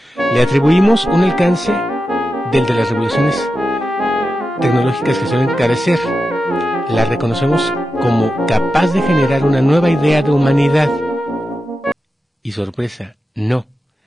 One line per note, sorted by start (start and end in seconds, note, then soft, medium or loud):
0.17 0.42 A#1 medium
0.17 0.27 A#3 soft
0.17 0.27 C#4 medium
0.17 0.40 C#5 loud
0.41 0.49 A#3 soft
0.41 0.51 C#4 soft
0.41 0.64 A#4 medium
0.61 0.85 F2 medium
0.61 0.70 A#3 medium
0.61 0.72 C#4 soft
0.61 0.87 G#4 medium
0.86 0.93 A#3 medium
0.86 0.94 C#4 medium
0.86 1.08 G4 medium
1.05 1.38 A#1 medium
1.05 1.14 A#3 medium
1.05 1.15 C#4 medium
1.05 1.29 G#4 loud
1.27 1.34 A#3 medium
1.27 1.35 C#4 medium
1.27 1.49 G4 medium
1.45 1.53 A#3 medium
1.45 1.54 C#4 soft
1.45 1.64 F4 medium
1.63 1.87 A#1 medium
1.63 1.74 A#3 medium
1.63 1.75 C#4 medium
1.63 1.91 F4 loud
1.88 1.97 A#3 soft
1.88 1.96 C#4 medium
1.88 2.07 G4 medium
2.07 2.31 F2 medium
2.07 2.18 A#3 medium
2.07 2.18 C#4 medium
2.07 2.34 G#4 medium
2.32 2.40 A#3 medium
2.32 2.40 C#4 medium
2.32 2.54 G4 medium
2.51 2.84 A#1 medium
2.51 2.60 A#3 medium
2.51 2.61 C#4 medium
2.51 2.92 A#4 medium
2.74 2.81 A#3 medium
2.74 2.81 C#4 medium
2.92 3.00 A#3 medium
2.92 3.00 C#4 soft
2.92 3.02 G#4 medium
2.92 2.97 A#4 medium
3.01 3.13 A#4 loud
3.10 3.35 F1 medium
3.10 3.20 G#3 medium
3.10 3.20 C4 medium
3.10 3.39 C#5 loud
3.35 3.42 G#3 medium
3.35 3.43 C4 soft
3.35 3.58 A#4 medium
3.54 3.78 C2 medium
3.54 3.65 G#3 medium
3.54 3.64 C4 medium
3.54 3.79 G#4 medium
3.78 3.86 G#3 medium
3.78 3.86 C4 medium
3.78 4.02 G4 medium
3.98 4.30 F1 medium
3.98 4.07 G#3 medium
3.98 4.06 C4 medium
3.98 4.25 G#4 loud
4.19 4.27 G#3 medium
4.19 4.27 C4 medium
4.23 4.43 G4 medium
4.39 4.46 G#3 medium
4.39 4.46 C4 medium
4.39 4.58 F4 medium
4.57 4.81 C2 medium
4.57 4.67 E3 medium
4.57 4.67 C4 medium
4.57 4.85 G4 medium
4.80 4.88 E3 medium
4.80 4.90 C4 soft
4.80 5.04 G#4 medium
5.00 5.24 G2 medium
5.00 5.10 E3 medium
5.00 5.11 C4 medium
5.00 5.25 A#4 loud
5.24 5.32 E3 medium
5.24 5.32 C4 medium
5.29 5.45 G#4 medium
5.44 5.77 C2 medium
5.44 5.53 E3 medium
5.44 5.53 C4 medium
5.44 5.55 A#4 loud
5.54 5.62 C5 medium
5.60 5.72 E3 soft
5.60 5.85 A#4 medium
5.67 5.74 C4 soft
5.84 5.91 E3 soft
5.84 5.94 C4 soft
5.84 6.07 A#4 medium
6.03 6.27 A#1 medium
6.03 6.12 F3 medium
6.03 6.14 C#4 medium
6.03 6.33 C#5 loud
6.28 6.35 F3 soft
6.28 6.36 C#4 soft
6.28 6.53 A#4 medium
6.46 6.70 F2 medium
6.46 6.56 F3 medium
6.46 6.57 C#4 medium
6.52 6.76 G#4 loud
6.71 6.79 F3 medium
6.71 6.80 C#4 medium
6.71 6.97 G4 medium
6.90 7.22 A#1 medium
6.90 6.99 F3 medium
6.90 7.00 C#4 medium
6.95 7.14 G#4 medium
7.12 7.20 F3 medium
7.12 7.20 C#4 medium
7.30 7.38 F3 medium
7.30 7.38 C#4 soft
7.30 7.49 F4 medium
7.49 7.73 A#1 medium
7.49 7.59 F3 medium
7.49 7.59 C#4 medium
7.49 7.72 F4 loud
7.73 7.81 F3 soft
7.73 7.81 C#4 medium
7.73 7.84 G4 medium
7.92 8.17 F2 medium
7.92 8.02 F3 medium
7.92 8.02 C#4 medium
7.92 8.22 G#4 medium
8.17 8.25 F3 medium
8.17 8.25 C#4 medium
8.17 8.40 G4 medium
8.37 8.69 A#1 medium
8.37 8.45 F3 medium
8.37 8.45 C#4 medium
8.37 8.78 A#4 loud
8.58 8.66 F3 medium
8.58 8.66 C#4 medium
8.77 8.85 F3 medium
8.77 8.85 C#4 medium
8.77 8.93 A#4 medium
8.91 8.99 C#5 medium
8.96 9.20 F1 medium
8.96 9.05 G#3 medium
8.96 9.07 C4 medium
8.96 9.24 C5 loud
9.20 9.27 G#3 medium
9.20 9.29 C4 medium
9.20 9.40 A#4 medium
9.39 9.63 C2 medium
9.39 9.49 G#3 medium
9.39 9.50 C4 medium
9.39 9.51 G#4 medium
9.63 9.70 G#3 medium
9.63 9.70 C4 medium
9.63 9.85 G4 medium
9.81 10.14 F1 medium
9.81 9.91 G#3 medium
9.81 9.90 C4 medium
9.81 10.08 G#4 medium
10.04 10.11 G#3 medium
10.04 10.12 C4 medium
10.04 10.22 G4 medium
10.21 10.29 G#3 medium
10.21 10.31 C4 soft
10.21 10.35 G#4 medium
10.33 10.42 C5 medium
10.40 10.64 A#1 medium
10.40 10.50 A#3 medium
10.40 10.50 C#4 medium
10.40 11.68 A#4 medium
10.64 10.72 A#3 soft
10.64 10.73 C#4 medium
10.84 11.08 F2 medium
10.84 10.94 A#3 medium
10.84 10.94 C#4 medium
11.07 11.16 A#3 medium
11.07 11.15 C#4 medium
11.26 11.59 A#1 medium
11.26 11.36 A#3 medium
11.26 11.35 C#4 medium
11.48 11.56 A#3 medium
11.48 11.56 C#4 soft
11.67 11.75 A#3 medium
11.67 11.75 C#4 soft
11.84 11.92 A#1 loud
11.84 11.92 A#3 medium
11.84 11.92 C#4 medium
11.84 11.92 C#5 loud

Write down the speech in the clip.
le atribuimos un alcance del de las revoluciones tecnológicas que suelen carecer. La reconocemos como capaz de generar una nueva idea de humanidad. Y sorpresa, no.